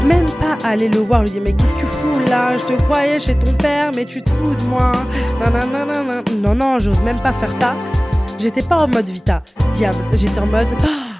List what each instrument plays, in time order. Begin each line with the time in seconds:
Already playing: string section A2 E3 C4 D4 G4 B4, tonewheel organ C3 G3 D4 B4
0.12 upright bass A1, kick, closed hi-hat
0.28 closed hi-hat
0.60 closed hi-hat
0.79 closed hi-hat
0.93 cross-stick, snare, closed hi-hat
1.13 kick, closed hi-hat
1.27 closed hi-hat
1.46 upright bass C2, closed hi-hat
1.60 upright bass D2, tonewheel organ C3 F3 E5, string section D3 D4 E4 F4 C5, kick, closed hi-hat
1.79 closed hi-hat
1.93 upright bass D2, closed hi-hat
2.14 closed hi-hat
2.27 cross-stick, snare, closed hi-hat
2.61 closed hi-hat
2.79 kick, closed hi-hat
2.94 closed hi-hat
3.27 upright bass C2, closed hi-hat
3.46 snare, closed hi-hat
3.60 cross-stick, snare, closed hi-hat
3.93 closed hi-hat
4.13 closed hi-hat
4.26 upright bass A1, string section A2 G3 C4 D4 B4, kick, closed hi-hat
4.45 closed hi-hat
4.59 closed hi-hat
4.79 upright bass C2, kick, closed hi-hat
4.92 string section A2 G3 C4 D4 B4, cross-stick, snare, closed hi-hat
5.12 closed hi-hat
5.28 closed hi-hat
5.46 upright bass A1, kick, closed hi-hat
5.61 closed hi-hat
5.94 closed hi-hat
6.13 closed hi-hat
6.27 cross-stick, snare, closed hi-hat
6.46 kick, closed hi-hat
6.61 closed hi-hat
6.80 upright bass F1, closed hi-hat
6.92 upright bass G1, string section G2 G3 C4 F4 A4, kick, closed hi-hat
7.13 closed hi-hat
7.27 upright bass G1, closed hi-hat
7.48 closed hi-hat
7.61 cross-stick, snare, closed hi-hat
7.79 closed hi-hat
7.94 kick, closed hi-hat
8.13 kick, closed hi-hat
8.28 closed hi-hat
8.60 upright bass F1, closed hi-hat
8.79 snare, closed hi-hat
8.93 cross-stick, snare, closed hi-hat
9.15 closed hi-hat
9.27 kick, closed hi-hat
9.47 closed hi-hat
9.58 upright bass A1, string section A2 E3 C4 D4 G4 B4, kick, closed hi-hat
9.79 closed hi-hat
9.93 closed hi-hat
10.13 upright bass C2, kick, closed hi-hat
10.25 string section A2 E3 C4 D4 G4 B4, cross-stick, snare, closed hi-hat
10.46 closed hi-hat
10.61 closed hi-hat
10.79 upright bass A1, kick, closed hi-hat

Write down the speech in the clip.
même pas aller le voir, lui dire Mais qu'est-ce que tu fous là? Je te croyais chez ton père, mais tu te fous de moi. Non, non, non, non, non, non, j'ose même pas faire ça. J'étais pas en mode Vita, diable. J'étais en mode.